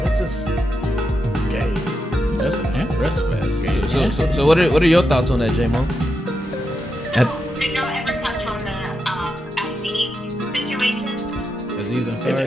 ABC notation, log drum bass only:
X:1
M:4/4
L:1/16
Q:"Swing 16ths" 1/4=116
K:Eb
V:1 name="Log drum bass" clef=bass
A,,,3 G,,,3 A,,,3 z A,,,2 z4 | B,,,3 A,,,3 B,,,3 z A,,,2 _D,,2 A,,,2 | C,,3 B,,,3 C,,2 C,, z B,,, B,,, C,, z C,, z | z16 |
z16 | z16 |]